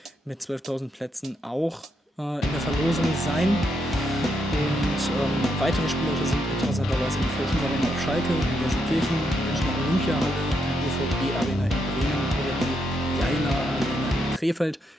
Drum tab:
CC |--------|xxxxxxxx|xxxxxxxx|xxxxxxxx|
HH |x-x-x-x-|--------|--------|--------|
SD |--------|--o---o-|--o---o-|--o---o-|
BD |--------|oo--oo-o|o--o-o-o|oo--oo-o|

CC |xxxxxxxx|xxxxxxxx|
HH |--------|--------|
SD |--o---o-|--o---o-|
BD |o--o-o-o|oo--oo-o|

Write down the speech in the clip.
mit 12.000 Plätzen auch äh, in der Verlosung sein. Und ähm, weitere Spielorte sind interessanterweise die Feldchens Arena auf Schalke in Gelsenkirchen, die Münchner Olympiahalle, die ÖVB Arena in Bremen oder die Jaila Arena in Krefeld.